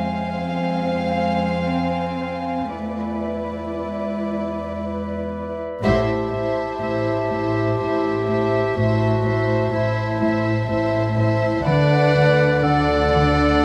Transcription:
Already playing: F2 G#3 C4 C5 F5 G#5
1.70 C4
2.71 E2 A3 E4 B4 D5 E5 B5
3.24 B4
3.75 G#3
4.82 B4
5.82 A1 A2 E4 G4 C5 E5 F#5 A5
6.32 A2 E4 C5 E5
6.81 A1 A2 E4 C5 E5
7.30 A2 E4 C5 E5
7.79 A1 A2 E4 C5 E5
8.27 A2 E4 C5 E5
8.75 A1 A2 E4 F#4 C5 E5 A5
9.24 A2 E4 C5 E5
9.72 A1 A2 E4 C5 E5
10.20 A2 E4 C5 E5
10.68 A1 A2 E4 C5 E5
11.17 A2 E4 C5 E5
11.65 D2 D3 D4 A4 B4 D5 F#5 B5
12.15 D3
12.63 D3 D4 A4 D5 F#5
13.13 D3

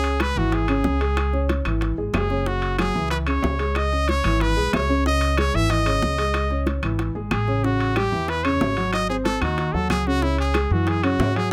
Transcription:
Already playing: C#2 C#3 C#4 G#4
0.04 high timbale
0.20 G#3 G#4 B4, high bongo, high timbale, claves
0.36 G#1 E3 E4 F#4
0.52 G#4, high bongo, high timbale
0.68 C#3 C#4, high timbale, claves
0.84 C#2, high bongo, low bongo
1.01 G#3 G#4, high timbale
1.17 high bongo, high timbale, claves
1.33 C#4 C#5, high bongo
1.49 high bongo, high timbale
1.65 G#1 E3 E4, high bongo, high timbale, claves
1.81 high bongo, high timbale
1.98 G#1 G#3 G#4
2.14 F#1 G#4, high bongo, low bongo, high timbale, low timbale, claves
2.30 C#3 C#4, high bongo
2.46 C#3 C#4 F#4, high bongo
2.62 high timbale
2.79 F#3 F#4 G#4, high bongo, high timbale, claves
2.95 C#2 E3 E4
3.10 B4, high bongo, high timbale
3.27 C#3 C#4 C#5, high timbale, claves
3.43 C#2, high bongo, low bongo, low timbale
3.59 G#3 G#4, high timbale
3.75 D#5, high bongo, high timbale, claves
3.92 C#4 C#5, high bongo
4.08 C#5, high bongo, high timbale
4.24 G#1 E3 E4, high bongo, high timbale, claves
4.40 B4, high bongo, high timbale
4.57 B1 G#3 G#4
4.73 C#2 C#5, high bongo, low bongo, high timbale, low timbale, claves
4.89 C#3 C#4, high bongo
5.05 C#3 C#4 D#5, high bongo
5.21 high timbale
5.37 G#3 G#4 C#5, high bongo, high timbale, claves
5.54 G#1 E3 E4 E5
5.70 D#5, high bongo, high timbale
5.86 C#3 C#4, high timbale, claves
6.02 C#2, high bongo, low bongo
6.18 G#3 G#4, high timbale
6.34 high bongo, high timbale, claves
6.50 C#4 C#5, high bongo
6.67 high bongo, high timbale
6.83 G#1 E3 E4, high bongo, high timbale, claves
6.99 high bongo, high timbale
7.15 G#1 G#3 G#4
7.31 A1 G#4, high bongo, low bongo, high timbale, claves
7.48 C#3 C#4, high bongo
7.64 C#3 C#4 F#4, high bongo
7.80 high timbale
7.96 G3 G4, high bongo, high timbale, claves
8.12 E2 E3 E4
8.28 B4, high bongo, high timbale
8.45 C#3 C#4 C#5, high timbale, claves
8.61 G#1, high bongo, low bongo, low timbale
8.77 F#3 F#4, high timbale
8.93 D#5, high bongo, high timbale, claves
9.09 C4 G#4 C5, high bongo
9.25 A4, high bongo, high timbale
9.41 D#2 D#3 D#4 F#4, high bongo, high timbale, claves
9.58 high bongo, high timbale
9.74 D#2 F#3 F#4 A4
9.90 C#2 G#4, high bongo, low bongo, high timbale, claves
10.06 C#3 C#4 F#4, high bongo
10.22 C#3 C#4 E4, high bongo
10.38 G#4, high timbale
10.54 G#3 G#4, high bongo, high timbale, claves
10.71 F#2 E3 E4 F#4
10.87 G#4, high bongo, high timbale
11.03 C#3 C#4 F#4, high timbale, claves
11.19 G#2, high bongo, low bongo, low timbale
11.36 F#3 F#4 G#4, high timbale

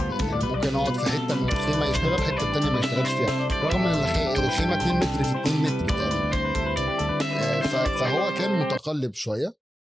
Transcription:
Already playing: B2 G3 B3 F4 A4
0.00 C5
0.12 B4
0.19 D2 B3 A4, kick, snare, closed hi-hat
0.33 D5
0.41 B1 G3 B4, closed hi-hat
0.53 B1 D5
0.61 B1 B3 B4, snare, closed hi-hat
0.84 B2 F4 B4, closed hi-hat
0.98 D5
1.06 B2 G4 A4, snare, closed hi-hat
1.18 A4
1.29 G3 B4, snare, closed hi-hat
1.43 B1
1.49 C2 C3 G3 D4 E4 A4 B4 D5, kick, closed hi-hat
1.64 C5
1.73 G3 B4, closed hi-hat
1.86 C2
1.95 D4 C5, kick, closed hi-hat
2.08 B4
2.18 C2 D4 A4, kick, closed hi-hat
2.29 E4 B4
2.38 A1 D4 D5, closed hi-hat
2.52 G4
2.61 C2 G3 A4, closed hi-hat
2.72 C3 B4
2.83 D4 E5, snare, closed hi-hat
2.96 B4
3.05 E4 C5, snare, closed hi-hat
3.28 C3 A4 E5, snare, closed hi-hat
3.40 D5
3.50 G3 C5 D5, kick, closed hi-hat
3.61 B4
3.70 A1 C3 G4 A4 E5, kick, closed hi-hat
3.83 D5
3.94 G3 C5, closed hi-hat
4.04 E2 A4
4.14 D4, kick, snare, closed hi-hat
4.27 G4
4.35 G2 D4 C5 G5, kick, closed hi-hat
4.48 E4 B4
4.57 G2 D4 A4 G5, kick, closed hi-hat
4.69 C5
4.79 C2 G3 A4, snare, closed hi-hat
4.90 C2 C5
5.01 C2 D4 A4, snare, closed hi-hat
5.23 C3 D4 A4, closed hi-hat
5.34 E4 C5
5.44 C3 G4 A4, snare, closed hi-hat
5.57 A4
5.66 G3 B4, closed hi-hat
5.80 E2
5.89 D2 D3 G3 C4 B4 D5, kick, closed hi-hat
5.93 E4 G4
6.00 C5
6.11 G3 B4, closed hi-hat
6.23 D2
6.32 C4 C5, kick, closed hi-hat
6.45 B4
6.54 D2 E4 A4, kick, closed hi-hat
6.66 B4
6.77 C2 C4 D5, closed hi-hat
6.87 G4
6.98 D2 G3 A4, closed hi-hat
7.09 D3 B4
7.20 C4 E5, snare, closed hi-hat
7.31 B4
7.41 D4 C5, closed hi-hat
7.54 E4 E5
7.62 D3 C5 E5, snare, closed hi-hat
7.67 D3 G4
7.73 D5
7.85 G3 C5 D5, kick, closed hi-hat
7.95 B4
8.05 C3 G4 C5
8.17 D5
8.27 G3 C5
8.39 A4
8.53 C4
8.61 G4
8.72 D4 C5

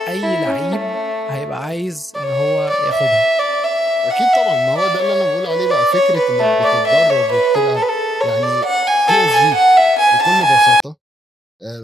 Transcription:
Already playing: A4
0.23 E4
0.47 C#4
0.72 A3
2.15 D5
2.23 C#5
2.70 D5
2.93 E5
3.39 D5
3.63 E5
4.10 F#5
4.33 E5
4.78 D5
5.02 C#5
5.49 B4
5.71 D5
5.95 C#5
6.17 B4
6.40 A3
6.64 D5
6.88 E5
7.10 C#5
7.32 B4
7.55 G#4
7.76 A4
7.82 B4
7.89 A4
8.20 C#5
8.43 D5
8.65 F#5
8.87 G#5
9.08 A4
9.32 G#5
9.54 F#5
9.77 E5
9.99 G#5
10.22 A5
10.44 G#5

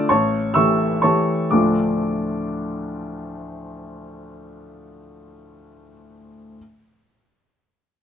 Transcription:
0.09 A1 C#5 A5 C#6
0.54 E3 A3 G4 E5 C#6 E6
1.02 E3 A3 G4 C#5 A5 C#6
1.51 D2 A2 F3 A3 D4 F4 D6

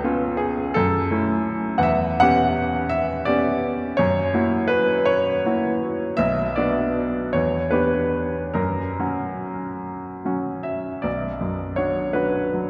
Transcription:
Already playing: C#2 A4
0.04 B3 C#4 F4
0.37 G#4
0.74 F#2 A4
1.10 A3 C#4 E4
1.78 E2 F#5
1.83 E5
2.20 B3 C#4 G4 F#5
2.89 E5
3.25 B3 C#4 G4 D5
3.97 F#2 C#5
4.34 A#3 E4 F#4
4.68 B4
5.05 C#5
5.45 A#3 E4 F#4
6.17 B1 E5
6.56 B3 D4 F#4 D5
7.33 E2 C#5
7.71 B3 D4 G4 B4
8.54 F#2 A#4
8.99 F#3 C#4 F#4
10.25 F#3 C#4 F#4
10.63 E5
11.02 B1 D5
11.41 F#2
11.76 D4 F#4 C#5
12.13 D4 F#4 B4
12.54 F#3

